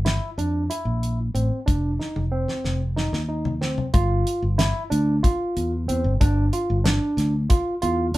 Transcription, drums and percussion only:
0.06 snare, closed hi-hat
0.39 closed hi-hat
0.71 closed hi-hat
1.03 closed hi-hat
1.35 closed hi-hat
1.68 kick, closed hi-hat
2.01 snare
2.16 high tom
2.48 snare
2.64 snare
2.97 snare
3.13 snare
3.45 floor tom
3.62 snare
3.78 floor tom
3.94 kick, closed hi-hat
4.27 closed hi-hat
4.59 snare, closed hi-hat
4.92 closed hi-hat
5.24 kick, closed hi-hat
5.57 closed hi-hat
5.89 closed hi-hat
6.21 kick, closed hi-hat
6.53 closed hi-hat
6.86 snare, closed hi-hat
7.18 snare, closed hi-hat
7.50 kick, closed hi-hat
7.82 closed hi-hat
8.14 closed hi-hat

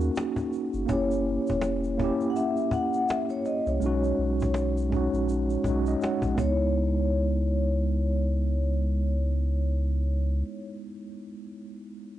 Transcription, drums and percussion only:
0.01 cajon slap, shaker
0.16 cajon slap, shaker
0.36 cajon bass, shaker
0.53 cajon slap, shaker
0.73 cajon slap, shaker
0.89 cajon bass, shaker
1.10 cajon slap, shaker
1.29 cajon slap
1.47 cajon bass, shaker
1.61 cajon slap, shaker
1.84 cajon slap, shaker
1.99 cajon bass
2.20 cajon slap, shaker
2.36 cajon slap, shaker
2.57 cajon slap, shaker
2.71 cajon bass, shaker
2.93 cajon slap, shaker
3.08 cajon slap, shaker
3.29 cajon slap, shaker
3.45 cajon slap, shaker
3.66 cajon slap, shaker
3.81 cajon slap, shaker
4.03 cajon slap, shaker
4.22 cajon slap
4.40 cajon bass, shaker
4.54 cajon slap, shaker
4.77 cajon slap, shaker
4.92 cajon bass
5.13 cajon slap, shaker
5.29 cajon slap, shaker
5.50 shaker
5.54 cajon slap
5.64 cajon bass, shaker
5.86 cajon slap, shaker
6.01 cajon slap, shaker
6.22 cajon bass, shaker
6.38 cajon bass, shaker

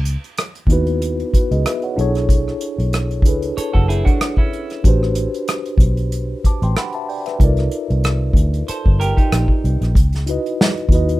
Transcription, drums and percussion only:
0.05 closed hi-hat
0.24 closed hi-hat
0.38 cross-stick, closed hi-hat
0.55 closed hi-hat
0.67 kick, closed hi-hat
0.87 closed hi-hat
1.02 closed hi-hat
1.20 closed hi-hat
1.34 kick, closed hi-hat
1.52 closed hi-hat
1.66 cross-stick, closed hi-hat
1.82 closed hi-hat
1.99 closed hi-hat
2.15 cross-stick, closed hi-hat
2.29 kick, closed hi-hat
2.48 cross-stick
2.61 closed hi-hat
2.80 closed hi-hat
2.93 cross-stick, closed hi-hat
3.11 closed hi-hat
3.22 kick, closed hi-hat
3.42 closed hi-hat
3.58 closed hi-hat
3.75 kick
3.90 closed hi-hat
4.06 kick, closed hi-hat
4.21 cross-stick, closed hi-hat
4.37 kick
4.53 closed hi-hat
4.70 cross-stick, closed hi-hat
4.84 kick, closed hi-hat
5.03 cross-stick
5.15 closed hi-hat
5.34 closed hi-hat
5.48 cross-stick, closed hi-hat
5.66 closed hi-hat
5.78 kick, closed hi-hat
5.97 closed hi-hat
6.12 closed hi-hat
6.44 kick, closed hi-hat
6.62 closed hi-hat
6.76 cross-stick, closed hi-hat
6.93 closed hi-hat
7.09 open hi-hat
7.26 cross-stick, closed hi-hat
7.40 kick, closed hi-hat
7.57 cross-stick, closed hi-hat
7.71 closed hi-hat
7.90 closed hi-hat
8.04 cross-stick, closed hi-hat
8.33 kick, closed hi-hat
8.54 closed hi-hat
8.68 closed hi-hat
8.86 kick
9.01 closed hi-hat
9.17 kick, closed hi-hat
9.32 cross-stick, closed hi-hat
9.48 kick
9.65 closed hi-hat
9.82 cross-stick, closed hi-hat
9.95 kick, closed hi-hat
10.13 snare, closed hi-hat
10.27 closed hi-hat
10.46 closed hi-hat
10.61 snare
10.77 closed hi-hat
10.89 kick, closed hi-hat
11.09 closed hi-hat

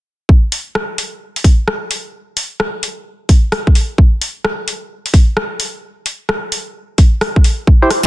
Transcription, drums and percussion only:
0.29 kick
0.52 open hi-hat
0.75 cross-stick
0.98 open hi-hat
1.36 open hi-hat
1.44 kick, open hi-hat
1.68 cross-stick
1.91 open hi-hat
2.37 open hi-hat
2.60 cross-stick
2.83 open hi-hat
3.29 kick, open hi-hat
3.52 cross-stick, open hi-hat
3.67 kick
3.75 open hi-hat
3.98 kick
4.22 open hi-hat
4.45 cross-stick
4.68 open hi-hat
5.06 open hi-hat
5.14 kick, open hi-hat
5.37 cross-stick
5.60 open hi-hat
6.06 open hi-hat
6.29 cross-stick
6.52 open hi-hat
6.98 kick, open hi-hat
7.21 cross-stick, open hi-hat
7.36 kick
7.44 open hi-hat
7.67 kick
7.91 cross-stick, open hi-hat

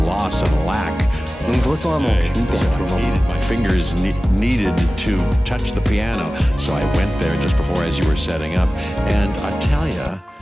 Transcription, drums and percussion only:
0.06 closed hi-hat
0.19 open hi-hat
0.33 closed hi-hat
0.45 kick, snare, closed hi-hat
0.60 closed hi-hat
0.73 open hi-hat
0.87 closed hi-hat
1.00 kick, closed hi-hat
1.14 closed hi-hat
1.27 open hi-hat
1.40 closed hi-hat
1.53 kick, snare, closed hi-hat
1.68 closed hi-hat
1.81 open hi-hat
1.95 closed hi-hat
2.08 kick, closed hi-hat
2.22 closed hi-hat
2.35 open hi-hat
2.49 closed hi-hat
2.61 kick, snare, closed hi-hat
2.76 closed hi-hat
2.89 open hi-hat
3.03 closed hi-hat
3.16 kick, closed hi-hat
3.30 closed hi-hat
3.42 snare, open hi-hat
3.57 closed hi-hat
3.69 kick, snare, closed hi-hat
3.84 closed hi-hat
3.97 open hi-hat
4.11 closed hi-hat
4.24 kick, closed hi-hat
4.38 closed hi-hat
4.51 open hi-hat
4.65 closed hi-hat
4.78 kick, snare, closed hi-hat
4.92 closed hi-hat
5.05 open hi-hat
5.19 closed hi-hat
5.32 kick, closed hi-hat
5.46 closed hi-hat
5.59 open hi-hat
5.73 closed hi-hat
5.86 kick, snare, closed hi-hat
6.00 closed hi-hat
6.13 open hi-hat
6.27 closed hi-hat
6.40 kick, closed hi-hat
6.54 closed hi-hat
6.67 open hi-hat
6.81 closed hi-hat
6.94 kick, snare, closed hi-hat
7.09 closed hi-hat
7.21 open hi-hat
7.36 closed hi-hat
7.48 kick, closed hi-hat
7.62 closed hi-hat
7.75 snare, open hi-hat
7.89 closed hi-hat
8.02 kick, snare, closed hi-hat
8.16 closed hi-hat
8.29 open hi-hat
8.43 closed hi-hat
8.56 kick, closed hi-hat
8.70 closed hi-hat
8.83 open hi-hat
8.97 closed hi-hat
9.10 kick, snare, closed hi-hat
9.24 closed hi-hat
9.37 open hi-hat
9.51 closed hi-hat
9.64 kick, closed hi-hat
9.78 closed hi-hat
9.91 open hi-hat

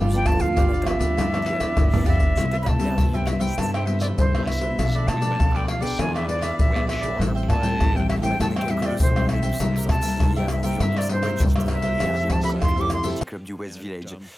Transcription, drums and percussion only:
0.12 pandeiro, shaker
0.26 pandeiro, tamborim, shaker, surdo
0.40 pandeiro, shaker
0.57 pandeiro, tamborim, shaker, surdo
0.74 pandeiro, shaker
0.87 pandeiro, tamborim
1.01 pandeiro, shaker
1.18 pandeiro, tamborim, shaker, surdo
1.34 pandeiro, tamborim, shaker
1.46 pandeiro
1.60 pandeiro, tamborim, shaker
1.77 pandeiro, tamborim, shaker, surdo
1.94 surdo, pandeiro, shaker
2.06 pandeiro, surdo
2.20 pandeiro, shaker, surdo
2.37 pandeiro, tamborim, shaker, surdo
2.53 pandeiro, shaker
2.66 pandeiro, tamborim, surdo
2.80 pandeiro, shaker
2.98 pandeiro, tamborim, shaker, surdo
3.14 pandeiro, shaker
3.27 pandeiro, tamborim
3.41 pandeiro, shaker
3.58 pandeiro, tamborim, shaker, surdo
3.74 pandeiro, tamborim, shaker
3.87 pandeiro
4.01 pandeiro, tamborim, shaker
4.18 pandeiro, shaker, surdo
4.35 pandeiro, tamborim, shaker
4.47 pandeiro, tamborim
4.61 pandeiro, shaker
4.79 pandeiro, tamborim, shaker, surdo
4.95 pandeiro, shaker
5.08 pandeiro, tamborim, shaker
5.22 pandeiro, shaker
5.40 pandeiro, tamborim, shaker, surdo
5.56 pandeiro, shaker
5.68 pandeiro, tamborim
5.82 pandeiro, shaker
5.99 pandeiro, tamborim, shaker, surdo
6.16 pandeiro, tamborim, shaker
6.29 pandeiro, shaker
6.42 pandeiro, tamborim, shaker
6.59 pandeiro, shaker, surdo
6.76 pandeiro, tamborim, shaker
6.89 pandeiro, tamborim
7.03 pandeiro, shaker
7.21 pandeiro, tamborim, shaker, surdo
7.37 pandeiro, shaker
7.50 pandeiro, tamborim, surdo
7.63 pandeiro, shaker
7.80 pandeiro, tamborim, shaker, surdo
7.97 pandeiro, shaker
8.10 pandeiro, tamborim
8.23 pandeiro, shaker
8.40 pandeiro, tamborim, shaker, surdo
8.56 pandeiro, tamborim, shaker
8.68 pandeiro
8.82 pandeiro, tamborim, shaker
9.00 pandeiro, shaker, surdo
9.16 pandeiro, tamborim, shaker
9.29 pandeiro, tamborim, shaker
9.43 pandeiro, shaker
9.60 pandeiro, tamborim, shaker, surdo
9.76 pandeiro, shaker
9.89 pandeiro, tamborim, surdo
10.02 pandeiro, shaker
10.20 pandeiro, tamborim, shaker, surdo
10.36 pandeiro, shaker
10.48 pandeiro, tamborim, shaker
10.63 pandeiro, shaker
10.80 pandeiro, tamborim, shaker, surdo
10.96 pandeiro, tamborim, shaker
11.09 pandeiro
11.23 pandeiro, tamborim, shaker
11.40 pandeiro, shaker, surdo
11.56 pandeiro, tamborim, shaker
11.68 pandeiro, tamborim
11.82 pandeiro, shaker
12.00 pandeiro, tamborim, shaker, surdo
12.16 pandeiro, shaker
12.30 pandeiro, tamborim, surdo
12.44 pandeiro, shaker
12.62 pandeiro, tamborim, shaker, surdo
12.78 pandeiro, shaker
12.90 pandeiro, tamborim, shaker
13.04 pandeiro, shaker

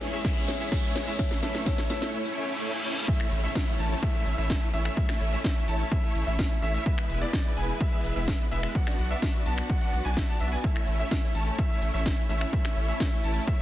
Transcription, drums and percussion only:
0.01 snare, open hi-hat
0.13 closed hi-hat
0.25 kick, snare, closed hi-hat
0.37 closed hi-hat
0.48 snare, open hi-hat
0.60 closed hi-hat
0.72 kick, snare, closed hi-hat
0.84 closed hi-hat
0.96 snare, open hi-hat
1.07 closed hi-hat
1.19 kick, snare, closed hi-hat
1.31 snare, closed hi-hat
1.43 snare, open hi-hat
1.55 snare, closed hi-hat
1.66 kick, snare, closed hi-hat
1.78 snare, closed hi-hat
1.90 snare, open hi-hat
2.02 snare, closed hi-hat
3.08 kick, closed hi-hat, crash, shaker
3.20 finger snap, closed hi-hat, shaker
3.32 open hi-hat, shaker
3.44 closed hi-hat, shaker
3.55 kick, snare, closed hi-hat, shaker
3.67 closed hi-hat, shaker
3.79 open hi-hat, shaker
3.91 closed hi-hat, shaker
4.03 kick, closed hi-hat, shaker
4.15 closed hi-hat, shaker
4.26 open hi-hat, shaker
4.38 closed hi-hat, shaker
4.50 kick, snare, closed hi-hat, shaker
4.62 closed hi-hat, shaker
4.74 open hi-hat, shaker
4.85 finger snap, closed hi-hat, shaker
4.97 kick, closed hi-hat, shaker
5.09 finger snap, snare, closed hi-hat, shaker
5.21 open hi-hat, shaker
5.33 closed hi-hat, shaker
5.44 kick, snare, closed hi-hat, shaker
5.56 closed hi-hat, shaker
5.68 open hi-hat, shaker
5.80 closed hi-hat, shaker
5.92 kick, closed hi-hat, shaker
6.03 closed hi-hat, shaker
6.15 open hi-hat, shaker
6.27 closed hi-hat, shaker
6.39 kick, snare, closed hi-hat, shaker
6.51 closed hi-hat, shaker
6.62 open hi-hat, shaker
6.74 closed hi-hat, shaker
6.86 kick, closed hi-hat, shaker
6.98 finger snap, closed hi-hat, shaker
7.10 open hi-hat, shaker
7.22 closed hi-hat, shaker
7.33 kick, snare, closed hi-hat, shaker
7.45 closed hi-hat, shaker
7.57 open hi-hat, shaker
7.69 closed hi-hat, shaker
7.81 kick, closed hi-hat, shaker
7.92 closed hi-hat, shaker
8.04 open hi-hat, shaker
8.16 closed hi-hat, shaker
8.28 kick, snare, closed hi-hat, shaker
8.40 closed hi-hat, shaker
8.51 open hi-hat, shaker
8.63 finger snap, closed hi-hat, shaker
8.75 kick, closed hi-hat, shaker
8.87 finger snap, snare, closed hi-hat, shaker
8.99 open hi-hat, shaker
9.11 closed hi-hat, shaker
9.22 kick, snare, closed hi-hat, shaker
9.34 closed hi-hat, shaker
9.46 open hi-hat, shaker
9.58 finger snap, closed hi-hat, shaker
9.70 kick, closed hi-hat, shaker
9.81 closed hi-hat, shaker
9.93 open hi-hat, shaker
10.05 closed hi-hat, shaker
10.17 kick, snare, closed hi-hat, shaker
10.29 closed hi-hat, shaker
10.40 open hi-hat, shaker
10.52 closed hi-hat, shaker
10.64 kick, closed hi-hat, shaker
10.76 finger snap, closed hi-hat, shaker
10.88 open hi-hat, shaker
11.00 closed hi-hat, shaker
11.11 kick, snare, closed hi-hat, shaker
11.23 closed hi-hat, shaker
11.35 open hi-hat, shaker
11.47 closed hi-hat, shaker
11.59 kick, closed hi-hat, shaker
11.70 closed hi-hat, shaker
11.82 open hi-hat, shaker
11.94 closed hi-hat, shaker
12.06 kick, snare, closed hi-hat, shaker
12.18 closed hi-hat, shaker
12.29 open hi-hat, shaker
12.41 finger snap, closed hi-hat, shaker
12.53 kick, closed hi-hat, shaker
12.65 finger snap, snare, closed hi-hat, shaker
12.77 open hi-hat, shaker
12.88 closed hi-hat, shaker
13.00 kick, snare, closed hi-hat, shaker
13.12 closed hi-hat, shaker
13.24 open hi-hat, shaker
13.36 closed hi-hat, shaker
13.47 kick, closed hi-hat, shaker

